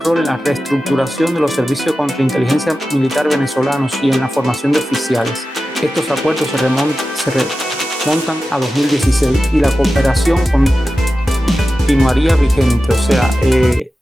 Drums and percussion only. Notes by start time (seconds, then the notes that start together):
0.05 closed hi-hat
0.25 closed hi-hat
0.46 closed hi-hat
0.66 closed hi-hat
0.86 closed hi-hat
1.07 closed hi-hat
1.27 closed hi-hat
1.48 closed hi-hat
1.51 closed hi-hat
1.54 closed hi-hat
1.68 closed hi-hat
1.88 closed hi-hat
2.09 closed hi-hat
2.29 closed hi-hat
2.50 clap, closed hi-hat
2.70 closed hi-hat
2.81 clap
2.90 closed hi-hat
3.11 clap, closed hi-hat
3.15 closed hi-hat
3.18 closed hi-hat
3.31 clap, closed hi-hat
3.52 closed hi-hat
3.72 closed hi-hat
3.93 clap, closed hi-hat
4.13 clap, closed hi-hat
4.33 closed hi-hat
4.54 closed hi-hat
4.74 clap, closed hi-hat
4.78 closed hi-hat
4.81 closed hi-hat
4.95 clap, closed hi-hat
5.15 closed hi-hat
5.26 clap
5.35 closed hi-hat
5.56 clap, closed hi-hat
5.76 clap, closed hi-hat
5.97 clap, closed hi-hat
6.17 clap, closed hi-hat
6.38 clap, closed hi-hat
6.41 closed hi-hat
6.44 closed hi-hat
6.58 clap, closed hi-hat
6.78 clap, closed hi-hat
6.99 clap, closed hi-hat
7.19 clap, closed hi-hat
7.40 clap, closed hi-hat
7.51 clap
7.60 clap, closed hi-hat
7.71 clap
7.80 clap, closed hi-hat
7.91 clap
8.01 clap, closed hi-hat
8.04 closed hi-hat
8.07 closed hi-hat
8.12 clap
8.62 snare
8.76 snare
8.89 snare
9.03 kick, closed hi-hat, crash
9.23 closed hi-hat
9.44 closed hi-hat
9.64 cross-stick, closed hi-hat
9.68 closed hi-hat
9.71 closed hi-hat
9.85 snare, closed hi-hat
10.05 closed hi-hat
10.25 closed hi-hat
10.46 kick, closed hi-hat
10.66 kick, closed hi-hat
10.87 cross-stick, closed hi-hat
11.07 closed hi-hat
11.28 cross-stick, closed hi-hat
11.31 closed hi-hat
11.34 closed hi-hat
11.48 snare, closed hi-hat
11.59 cross-stick
11.68 closed hi-hat
11.89 closed hi-hat
12.09 kick, closed hi-hat
12.29 kick, closed hi-hat
12.50 closed hi-hat
12.70 closed hi-hat
12.91 cross-stick, closed hi-hat
12.94 closed hi-hat
12.98 closed hi-hat
13.11 snare, closed hi-hat
13.32 closed hi-hat
13.52 closed hi-hat
13.72 kick, closed hi-hat